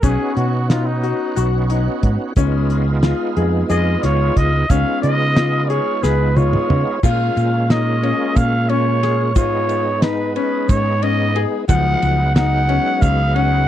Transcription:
0.03 0.16 B1 medium
0.03 2.33 B3 medium
0.03 0.50 C#4 medium
0.03 2.33 C#4 medium
0.03 2.33 D#4 medium
0.03 2.34 F#4 medium
0.03 0.35 G#4 medium
0.03 kick loud
0.03 closed hi-hat medium
0.03 shaker medium
0.36 1.12 B2 medium
0.36 0.70 F#4 medium
0.36 closed hi-hat medium
0.69 0.93 D#4 medium
0.69 0.88 F4 medium
0.69 snare loud
0.69 closed hi-hat medium
0.86 1.53 D#4 medium
1.03 1.27 F#4 medium
1.03 closed hi-hat medium
1.36 1.87 B1 medium
1.36 1.60 F#4 medium
1.36 closed hi-hat medium
1.36 shaker medium
1.70 2.17 D#4 medium
1.70 closed hi-hat medium
2.03 2.16 G#2 medium
2.03 kick medium
2.03 closed hi-hat medium
2.36 3.12 C#2 loud
2.36 4.66 G#3 medium
2.36 4.66 B3 medium
2.36 2.84 C#4 medium
2.36 4.66 D#4 medium
2.36 4.67 F4 medium
2.36 kick loud
2.36 closed hi-hat medium
2.36 shaker medium
2.70 closed hi-hat medium
3.03 3.27 F4 medium
3.03 snare loud
3.03 closed hi-hat medium
3.37 3.62 F2 loud
3.37 3.60 G#4 medium
3.37 closed hi-hat medium
3.70 3.95 F2 medium
3.70 3.94 G#4 medium
3.70 4.05 D#5 loud
3.70 closed hi-hat medium
3.70 shaker soft
4.03 4.29 C#2 medium
4.03 4.50 F4 medium
4.03 4.38 C#5 loud
4.03 snare soft
4.03 closed hi-hat medium
4.37 4.62 C#2 medium
4.37 4.71 D#5 medium
4.37 kick medium
4.37 closed hi-hat medium
4.70 4.83 C#2 loud
4.70 6.99 G#3 medium
4.70 7.00 B3 medium
4.70 5.17 C#4 medium
4.70 7.00 D#4 medium
4.70 7.00 F4 medium
4.70 5.02 F5 loud
4.70 kick loud
4.70 closed hi-hat medium
4.70 shaker medium
5.02 5.79 C#3 medium
5.02 5.70 D#5 loud
5.02 closed hi-hat medium
5.02 shaker soft
5.36 5.60 F4 medium
5.36 snare loud
5.36 closed hi-hat medium
5.69 5.93 G#4 medium
5.69 6.04 C#5 loud
5.69 closed hi-hat medium
6.03 6.54 C#2 medium
6.03 6.27 G#4 medium
6.03 6.38 B4 medium
6.03 snare medium
6.03 shaker medium
6.36 6.83 F4 medium
6.36 7.03 C#5 medium
6.36 high tom medium
6.36 shaker soft
6.53 mid tom medium
6.70 6.83 C#3 medium
6.70 mid tom loud
7.03 7.29 A#2 loud
7.03 9.32 G#3 medium
7.03 9.33 A#3 medium
7.03 9.33 C#4 medium
7.03 7.50 F4 medium
7.03 9.33 F4 medium
7.03 7.72 F5 medium
7.03 kick loud
7.03 crash medium
7.03 shaker medium
7.37 8.12 A#2 medium
7.37 ride medium
7.37 shaker soft
7.70 7.93 D#4 medium
7.70 8.38 D#5 medium
7.70 snare medium
7.70 ride medium
8.03 8.50 C#4 medium
8.03 ride medium
8.36 9.36 A#2 medium
8.36 8.71 F5 loud
8.36 kick loud
8.36 ride medium
8.36 shaker medium
8.69 8.93 C#4 medium
8.69 9.36 C#5 loud
8.69 ride medium
9.03 9.26 G#4 medium
9.03 snare soft
9.03 ride medium
9.35 10.36 G#2 loud
9.35 11.65 G#3 medium
9.35 11.65 B3 medium
9.35 11.65 D#4 medium
9.35 9.83 F4 medium
9.35 10.04 C#5 medium
9.35 kick loud
9.35 ride medium
9.35 shaker medium
9.69 ride medium
9.69 shaker soft
10.02 10.26 D#4 medium
10.02 10.35 B4 medium
10.02 snare loud
10.02 ride medium
10.36 10.83 C#4 medium
10.36 10.70 B4 medium
10.36 ride medium
10.69 11.44 G#2 loud
10.69 11.04 C#5 loud
10.69 kick loud
10.69 ride medium
10.69 shaker medium
11.02 11.26 C#4 medium
11.02 11.42 D#5 loud
11.02 ride medium
11.36 11.59 G#4 medium
11.36 ride medium
11.68 11.94 C#2 loud
11.68 12.16 F3 medium
11.68 13.68 F#3 medium
11.68 13.68 G#3 medium
11.68 13.68 B3 medium
11.68 13.68 D#4 medium
11.68 12.32 F#5 loud
11.68 kick loud
11.68 ride medium
11.68 shaker medium
12.02 12.78 C#2 loud
12.02 ride medium
12.02 shaker soft
12.35 12.59 D#4 medium
12.35 13.03 F#5 loud
12.35 snare loud
12.35 ride medium
12.69 13.15 C#4 medium
12.69 ride medium
13.01 13.68 C#2 medium
13.01 13.36 F5 loud
13.01 kick loud
13.01 ride medium
13.01 shaker medium
13.35 13.59 C#4 medium
13.35 13.68 F#5 loud
13.35 ride medium

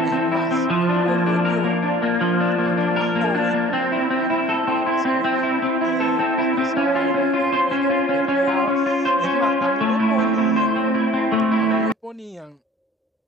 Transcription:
0.00 0.69 E3 medium
0.00 0.11 C4 medium
0.00 0.30 E4 medium
0.00 0.76 A4 medium
0.12 0.50 C4 medium
0.32 0.77 E4 soft
0.51 0.77 C4 soft
0.70 2.20 F3 medium
0.89 1.25 D4 medium
1.08 1.63 A#3 medium
1.26 1.81 D4 soft
1.45 2.95 A#4 medium
1.64 2.01 A#3 medium
1.82 2.39 D4 medium
2.02 2.57 A#3 medium
2.21 3.95 F3 medium
2.40 2.76 D4 medium
2.58 3.14 A#3 medium
2.77 3.33 D4 medium
2.96 3.80 A#4 medium
3.15 3.52 A#3 medium
3.35 3.80 D4 medium
3.54 3.72 A#3 medium
3.73 4.10 C4 medium
3.92 4.29 E4 medium
4.10 4.67 C4 medium
4.30 4.85 E4 medium
4.49 5.99 A4 medium
4.67 5.04 C4 medium
4.86 5.42 E4 medium
5.05 5.24 C4 medium
5.24 5.62 C4 medium
5.43 5.80 E4 medium
5.62 6.19 C4 soft
5.81 6.37 E4 medium
6.00 6.84 A4 medium
6.19 6.57 C4 medium
6.38 6.84 E4 medium
6.57 6.76 C4 medium
6.77 7.13 C#4 medium
6.95 7.33 F4 medium
7.14 7.70 C#4 medium
7.34 7.89 F4 soft
7.53 9.05 C5 medium
7.71 8.08 C#4 medium
7.90 8.47 F4 medium
8.09 8.27 C#4 soft
8.28 8.66 C#4 medium
8.47 8.86 F4 medium
8.67 9.23 C#4 soft
8.86 9.42 F4 soft
9.05 10.56 C5 medium
9.24 9.61 C#4 medium
9.42 9.99 F4 medium
9.62 9.88 C#4 soft
9.81 11.31 A3 medium
9.99 10.36 E4 medium
10.18 10.74 C4 medium
10.38 10.93 E4 soft
10.56 11.92 C5 medium
10.76 11.12 C4 medium
10.94 11.50 E4 medium
11.13 11.69 C4 medium
11.32 11.92 A3 medium
11.52 11.89 E4 medium
11.70 11.92 C4 medium

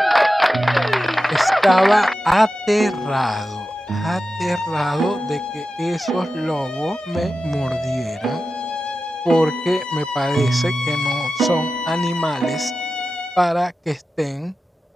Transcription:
0.54 1.47 B2 soft
0.54 1.69 D#5 medium
1.68 2.53 B3 soft
1.68 2.53 F#4 soft
1.68 2.79 F#5 medium
2.78 3.64 B3 soft
2.78 3.64 F#4 soft
2.78 3.89 G#5 medium
3.88 4.79 G#2 soft
3.88 4.98 A#5 medium
4.98 5.82 B3 soft
4.98 5.83 G#4 soft
4.98 6.07 G#5 medium
6.06 6.90 B3 soft
6.06 6.91 G#4 soft
6.06 7.16 D#5 medium
7.14 8.04 E2 medium
7.14 8.24 E5 medium
8.23 9.05 B3 soft
8.23 9.05 G#4 soft
8.23 9.29 G#5 medium
9.29 10.12 B3 soft
9.29 10.12 G#4 soft
9.29 10.36 B5 medium
10.35 11.22 B2 medium
10.35 11.41 C#6 medium
11.40 12.18 B3 medium
11.40 12.19 D#4 soft
11.40 12.42 B5 medium
12.40 13.20 B3 soft
12.40 13.21 D#4 soft
12.40 13.38 F#5 medium

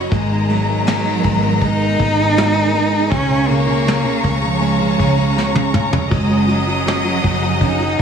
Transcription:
0.00 0.14 F#3 medium
0.00 0.14 C#4 medium
0.00 0.10 C#5 medium
0.00 3.08 D#5 medium
0.12 1.20 G#1 loud
0.12 0.47 G#3 medium
0.12 0.51 G#3 loud
0.12 3.09 B3 medium
0.12 6.08 G#4 medium
0.12 3.08 A#4 medium
0.12 3.08 A#5 loud
0.12 8.01 A#5 medium
0.12 kick loud
0.12 ride medium
0.30 0.66 D#4 medium
0.49 1.63 F#3 medium
0.49 0.84 G#3 medium
0.49 ride medium
0.67 1.03 D#4 soft
0.86 1.22 G#3 medium
0.86 snare loud
0.86 ride medium
1.05 1.42 D#4 soft
1.24 1.96 G#1 loud
1.24 1.60 G#3 medium
1.24 kick medium
1.24 ride medium
1.43 1.79 D#4 medium
1.61 1.98 G#3 medium
1.61 3.12 D#4 loud
1.61 kick medium
1.61 ride medium
1.80 2.16 D#4 medium
1.99 3.08 G#1 medium
1.99 2.36 G#3 medium
1.99 kick medium
1.99 ride medium
2.18 2.53 D#4 medium
2.37 2.72 G#3 medium
2.37 snare loud
2.37 ride medium
2.55 2.90 D#4 medium
2.73 3.10 G#3 medium
2.73 ride medium
2.91 3.10 D#4 medium
3.10 4.20 C#2 loud
3.10 3.28 C#3 medium
3.10 3.50 C#4 loud
3.10 8.01 C#4 medium
3.10 6.07 C#5 medium
3.10 6.09 F5 medium
3.10 6.08 C#6 medium
3.10 kick loud
3.10 ride medium
3.29 3.47 C#3 soft
3.49 3.65 C#3 medium
3.49 4.42 A#3 loud
3.49 ride medium
3.66 3.84 C#3 soft
3.85 4.02 C#3 medium
3.85 snare loud
3.85 ride medium
4.04 4.21 C#3 medium
4.23 4.95 C#2 loud
4.23 4.40 C#3 soft
4.23 kick medium
4.23 ride medium
4.42 4.78 C#3 medium
4.42 5.51 F3 medium
4.60 6.07 G#3 medium
4.60 ride medium
4.79 4.96 C#3 medium
4.79 ride soft
4.97 6.08 C#2 medium
4.97 5.15 C#3 medium
4.97 kick medium
4.97 ride medium
5.16 5.34 C#3 medium
5.35 5.53 C#3 medium
5.35 snare medium
5.54 5.71 C#3 soft
5.54 high tom medium
5.73 5.90 C#3 medium
5.73 mid tom medium
5.91 6.10 C#3 medium
5.91 floor tom medium
6.10 7.20 F#1 medium
6.10 6.28 F#3 medium
6.10 6.53 G#3 loud
6.10 8.01 G#4 medium
6.10 7.95 D#5 medium
6.10 8.01 F#5 medium
6.10 7.95 D#6 medium
6.10 kick loud
6.10 ride medium
6.29 6.46 F#3 soft
6.48 6.66 F#3 medium
6.48 ride medium
6.52 7.66 F#3 loud
6.67 6.84 F#3 soft
6.85 7.03 F#3 medium
6.85 snare loud
6.85 ride medium
7.05 7.22 F#3 soft
7.23 7.95 F#1 medium
7.23 7.41 F#3 medium
7.23 kick medium
7.23 ride medium
7.42 7.78 F#3 medium
7.61 8.01 C#4 medium
7.61 8.01 D#4 loud
7.61 kick medium
7.61 ride medium
7.80 7.97 F#3 soft

